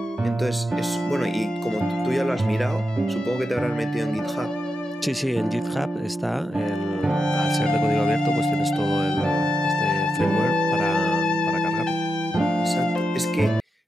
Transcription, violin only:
0.00 0.17 C#6 medium
0.70 1.26 E5 medium
1.25 2.40 F5 medium
2.38 2.47 E5 medium
2.45 2.54 F5 medium
2.53 2.63 E5 medium
2.61 2.72 F5 medium
2.70 2.80 E5 medium
2.79 2.90 F5 soft
2.88 3.01 E5 medium
2.99 3.09 F5 soft
3.07 3.54 E5 medium
3.55 5.90 D5 medium
6.54 7.08 D5 medium
7.11 7.67 G5 loud
7.65 8.74 F5 loud
8.72 9.26 G5 loud
9.24 10.28 A5 loud
10.29 11.88 A5 loud
11.87 12.40 G5 loud
12.41 12.97 F5 loud
12.95 13.47 C5 medium
13.46 13.60 D5 medium

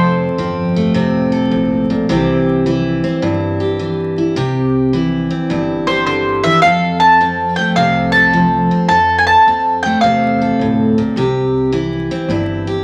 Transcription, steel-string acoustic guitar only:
0.00 1.51 F2 medium
0.00 0.39 C4 medium
0.00 1.31 A4 medium
0.38 2.07 F3 medium
0.38 0.95 C4 medium
0.76 2.07 A3 medium
0.94 1.89 C3 medium
0.94 2.10 C4 medium
1.32 2.06 A4 medium
1.51 1.89 A2 medium
1.90 2.09 A#2 medium
2.09 2.66 C3 medium
2.09 2.65 E3 medium
2.09 3.03 C4 medium
2.09 2.66 E4 medium
2.09 3.59 G4 medium
2.66 3.78 E3 medium
2.66 3.22 E4 medium
3.04 5.30 C4 medium
3.22 4.34 G2 medium
3.22 4.17 E4 soft
3.60 4.34 G4 medium
3.79 4.34 E3 medium
4.18 4.34 E4 soft
4.36 4.93 C3 medium
4.36 5.86 G4 medium
4.93 6.43 E3 medium
4.93 5.50 E4 soft
5.31 7.22 C4 medium
5.50 6.61 G2 medium
5.50 6.62 E4 medium
5.87 6.61 G4 medium
6.07 6.44 D3 medium
6.45 6.64 E3 medium
6.63 8.90 F2 medium
6.63 8.14 A4 medium
7.21 8.32 F3 medium
7.21 7.77 C4 medium
7.59 8.88 A3 medium
7.77 8.34 C3 medium
7.77 8.71 C4 medium
8.15 8.88 A4 medium
8.33 8.88 F3 medium
8.71 9.47 C4 soft
8.91 10.40 A4 medium
9.48 10.04 C4 medium
9.86 11.15 A3 medium
10.04 10.97 C3 medium
10.04 11.73 C4 medium
10.42 11.15 A4 medium
10.61 10.98 A2 medium
10.98 11.17 A#2 medium
11.17 11.73 C3 medium
11.17 12.66 G4 medium
11.72 12.83 E3 medium
11.72 12.29 E4 soft
12.11 12.83 C4 medium
12.30 12.83 G2 medium
12.30 12.83 E4 medium
12.67 12.83 G4 medium

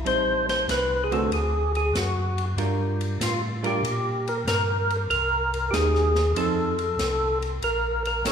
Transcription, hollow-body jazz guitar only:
0.05 1.03 G3 soft
0.05 1.03 C4 medium
0.05 1.03 D#4 medium
1.11 1.30 D3 medium
1.11 1.30 A3 medium
1.11 1.30 C4 medium
1.11 1.30 F#4 medium
2.57 3.55 G3 soft
2.57 3.55 D4 soft
2.57 3.55 F4 soft
2.57 3.55 A#4 medium
3.63 3.81 G3 medium
3.63 3.82 D4 medium
3.63 3.82 F4 medium
3.63 3.82 A#4 medium
5.73 6.12 A#3 soft
5.73 6.12 D#4 soft
5.73 6.12 G4 medium
6.36 6.75 F3 medium
6.36 6.75 C4 medium
6.36 6.75 D#4 medium
6.36 6.75 A4 medium
8.25 8.32 B3 soft
8.25 8.32 D#4 soft
8.25 8.32 A#4 medium
8.25 8.32 C#5 medium

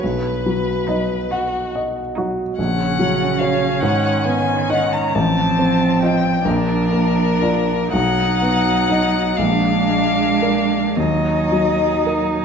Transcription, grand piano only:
0.04 2.54 B1 soft
0.46 1.14 F#3 soft
0.89 1.57 D#5 soft
1.32 2.00 F#5 soft
1.75 2.42 D#5 soft
2.18 2.58 F#4 soft
2.58 3.77 A#1 soft
2.99 3.64 F#3 soft
3.40 3.78 F#4 soft
3.40 3.78 C#5 soft
3.82 5.12 G#2 soft
4.25 4.98 B3 soft
4.70 5.11 D#4 soft
4.70 5.12 D#5 soft
5.15 6.42 A1 soft
5.59 6.28 C4 soft
6.03 6.42 F4 soft
6.03 6.42 D#5 soft
6.45 7.89 A#1 soft
6.93 7.73 A#3 soft
7.42 7.89 F4 soft
7.42 7.89 D5 soft
7.93 9.34 B1 soft
8.42 9.18 B3 soft
8.90 9.34 D#4 soft
8.90 9.34 D#5 soft
9.39 10.93 A#1 soft
9.89 10.74 G#3 soft
10.42 10.92 D4 soft
10.42 10.93 A#4 soft
10.97 12.45 D#2 soft
11.52 12.38 F#3 soft
12.06 12.45 A#4 soft

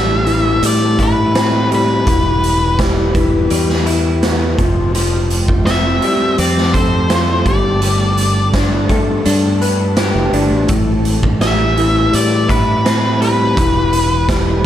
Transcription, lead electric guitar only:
0.00 0.65 E5 medium
0.66 1.02 D5 medium
1.03 1.69 B4 medium
1.75 2.77 B4 medium
5.66 6.34 E5 loud
6.39 6.72 D5 medium
6.74 7.46 C5 medium
7.47 8.50 D5 medium
11.41 12.16 E5 medium
12.15 12.49 D5 medium
12.50 13.21 B4 medium
13.22 14.25 B4 medium

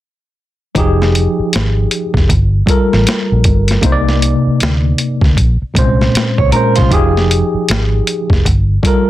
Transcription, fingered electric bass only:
0.76 1.26 F1 loud
1.39 muted fingered electric bass stroke soft
1.55 1.85 G#1 medium
2.15 2.27 F1 medium
2.30 2.61 G1 medium
2.93 3.04 A1 medium
3.32 3.43 A#1 medium
3.46 3.76 G1 medium
3.84 4.33 C2 medium
4.47 muted fingered electric bass stroke soft
4.62 4.92 D2 medium
5.22 5.34 D2 medium
5.38 5.56 A#1 medium
5.62 muted fingered electric bass stroke soft
5.76 6.07 C2 medium
6.15 muted fingered electric bass stroke soft
6.39 6.51 C#2 medium
6.79 6.90 C2 medium
6.92 7.41 F1 medium
7.54 muted fingered electric bass stroke soft
7.70 8.00 G#1 medium
8.31 8.42 F1 medium
8.46 8.77 G1 loud

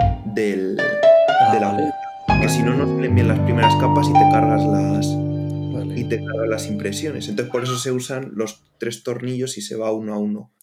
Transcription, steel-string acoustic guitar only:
0.00 0.63 G2 medium
2.28 3.02 G#2 medium
2.28 3.04 D#3 medium
2.28 3.05 A#3 medium
2.28 3.05 C4 medium
2.28 2.77 F#4 medium
2.78 3.04 F#4 medium
3.08 7.16 G2 medium
3.18 7.26 D3 medium
3.28 7.36 B3 medium
3.38 7.46 D4 medium
3.48 7.56 F4 medium

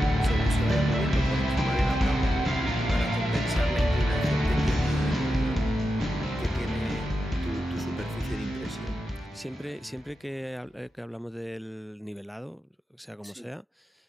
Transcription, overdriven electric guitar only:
0.00 0.22 D2 medium
0.00 0.25 D3 medium
0.00 0.25 G3 medium
0.04 0.23 A2 medium
0.23 0.66 D2 medium
0.23 0.46 A2 medium
0.23 0.44 D3 loud
0.23 0.43 G3 loud
0.44 0.67 A2 medium
0.44 0.68 D3 medium
0.44 0.69 G3 medium
0.67 1.10 D2 medium
0.67 1.10 A2 medium
0.67 1.11 D3 medium
0.67 1.10 G3 loud
1.10 1.56 C3 loud
1.10 1.56 G3 loud
1.10 1.35 C4 loud
1.10 1.34 E4 loud
1.10 1.34 G4 loud
1.10 1.32 C5 loud
1.34 1.54 C4 medium
1.34 1.55 E4 medium
1.34 1.56 G4 medium
1.34 1.57 C5 medium
1.55 1.80 C4 medium
1.55 1.79 E4 medium
1.55 1.78 G4 medium
1.55 1.77 C5 medium
1.78 2.01 C4 medium
1.78 2.01 E4 medium
1.78 2.02 G4 medium
1.78 2.02 C5 medium
2.00 2.45 C3 loud
2.00 2.45 G3 loud
2.00 2.24 C4 loud
2.00 2.24 E4 loud
2.00 2.22 G4 loud
2.00 2.21 C5 loud
2.22 2.43 C4 medium
2.22 2.44 E4 medium
2.22 2.45 G4 medium
2.22 2.46 C5 medium
2.44 2.65 C4 medium
2.44 2.66 E4 medium
2.44 2.66 G4 loud
2.44 2.65 C5 medium
2.66 2.88 A#2 medium
2.66 2.88 F3 medium
2.66 2.89 A#3 medium
2.66 2.90 D4 medium
2.66 2.90 F4 medium
2.66 2.91 A#4 medium
2.89 3.34 A#2 loud
2.89 3.34 F3 loud
2.89 3.13 A#3 medium
2.89 3.12 D4 loud
2.89 3.11 F4 loud
2.89 3.10 A#4 loud
3.11 3.31 A#3 medium
3.11 3.33 D4 medium
3.11 3.33 F4 medium
3.11 3.35 A#4 medium
3.32 3.56 A#3 medium
3.32 3.55 D4 medium
3.32 3.54 F4 medium
3.32 3.53 A#4 medium
3.54 3.77 A#3 medium
3.54 3.77 D4 medium
3.54 3.77 F4 medium
3.54 3.76 A#4 medium
3.77 4.22 D2 loud
3.77 4.21 A2 loud
3.77 4.02 D3 loud
3.77 4.01 A3 loud
3.77 3.99 F#4 loud
4.00 4.23 D3 medium
4.00 4.24 A3 medium
4.00 4.25 F#4 medium
4.23 4.65 A2 medium
4.23 4.66 D3 medium
4.23 4.67 A3 medium
4.23 4.67 F#4 medium
4.68 5.11 D2 loud
4.68 5.11 A2 loud
4.68 5.11 D3 loud
5.12 5.55 C3 medium
5.12 5.56 G3 medium
5.12 5.57 C4 medium
5.55 5.99 A2 loud
5.55 5.99 E3 medium
5.55 6.00 A3 loud
6.00 6.21 G2 loud
6.00 6.21 D3 loud
6.00 6.22 G3 loud
6.22 6.42 C3 medium
6.22 6.43 G3 medium
6.22 6.44 C4 loud
6.43 6.65 F2 loud
6.43 6.65 C3 loud
6.43 6.65 F3 loud
6.66 6.87 D2 medium
6.66 6.87 A2 loud
6.66 6.88 D3 loud
6.88 7.31 G2 medium
6.88 7.32 D3 loud
6.88 7.32 G3 loud
7.32 7.96 F2 loud
7.32 7.97 C3 loud
7.32 7.98 F3 loud
7.97 8.19 A2 medium
7.97 8.19 E3 loud
7.97 8.19 A3 loud
8.19 8.63 C3 medium
8.19 8.64 G3 loud
8.19 8.64 C4 loud
8.64 9.08 A2 medium
8.64 9.08 E3 loud
8.64 9.06 A3 loud
9.07 9.51 G3 loud
9.07 9.52 D4 loud
9.07 9.52 G4 loud
9.52 9.74 E3 medium
9.52 9.74 B3 loud
9.52 9.74 E4 loud
9.74 9.98 A3 medium
9.74 9.96 E4 medium
9.74 9.96 A4 medium
9.97 11.29 E3 loud
9.97 11.29 B3 medium
9.97 11.29 E4 loud
11.29 11.73 G3 loud
11.29 11.74 D4 loud
11.29 11.74 G4 loud

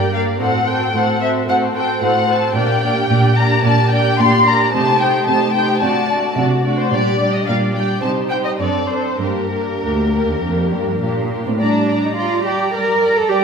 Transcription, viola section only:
0.00 0.12 A#3 soft
0.00 0.12 G4 soft
0.13 0.40 A#3 soft
0.13 0.40 G4 soft
0.39 0.65 C4 soft
0.39 0.65 F#4 soft
0.66 0.93 C4 soft
0.66 0.92 F#4 soft
0.94 1.19 C4 soft
0.94 1.19 F#4 soft
1.20 1.47 C4 soft
1.20 1.46 F#4 soft
1.47 1.74 C4 soft
1.47 1.74 F#4 soft
1.75 2.00 C4 soft
1.75 2.00 F#4 soft
2.01 2.28 C4 soft
2.01 2.27 F#4 soft
2.29 2.55 C4 soft
2.29 2.55 F#4 soft
2.56 2.83 A#3 soft
2.56 2.82 D4 soft
2.84 3.10 A#3 soft
2.84 3.09 D4 soft
3.11 3.36 A#3 soft
3.11 3.37 D4 soft
3.38 3.64 A#3 soft
3.38 3.64 D4 soft
3.65 3.91 A#3 soft
3.65 3.92 D4 soft
3.93 4.19 A#3 soft
3.93 4.19 D4 soft
4.20 4.46 A#3 soft
4.20 4.46 D4 soft
4.47 4.73 A#3 soft
4.47 4.73 D4 soft
4.75 5.01 A3 soft
4.75 5.01 D#4 soft
5.02 5.28 A3 soft
5.02 5.28 D#4 soft
5.29 5.54 A3 soft
5.29 5.54 D#4 soft
5.55 5.81 A3 soft
5.55 5.82 D#4 soft
5.82 6.09 A3 soft
5.82 6.09 D4 soft
6.10 6.37 A3 soft
6.10 6.37 D4 soft
6.38 6.64 A3 soft
6.38 6.64 D4 soft
6.65 6.91 A3 soft
6.65 6.91 D4 soft
6.92 7.19 G3 soft
6.92 7.19 D4 soft
7.20 7.46 G3 soft
7.20 7.46 D4 soft
7.47 7.74 G3 soft
7.47 7.74 D4 soft
7.75 8.01 G3 soft
7.75 8.02 D4 soft
8.03 8.30 G3 soft
8.03 8.30 D#4 soft
8.31 8.60 G3 soft
8.31 8.59 D#4 soft
8.60 8.88 C4 soft
8.60 8.88 D4 soft
8.89 9.19 C4 soft
8.89 9.19 D4 soft
9.20 9.50 A#3 soft
9.20 9.50 D4 soft
9.51 9.81 A#3 soft
9.51 9.80 D4 soft
9.82 10.11 A#3 soft
9.82 10.11 D4 soft
10.12 10.41 A#3 soft
10.12 10.41 D4 soft
10.42 10.70 A#3 soft
10.42 10.70 D4 soft
10.71 11.00 A#3 soft
10.71 11.00 D4 soft
11.01 11.30 A#3 soft
11.01 11.30 D4 soft
11.31 11.60 A#3 soft
11.31 11.61 D4 soft
11.61 12.11 G3 soft
12.18 12.68 G3 soft
12.75 13.24 G3 soft
13.30 13.43 G3 soft

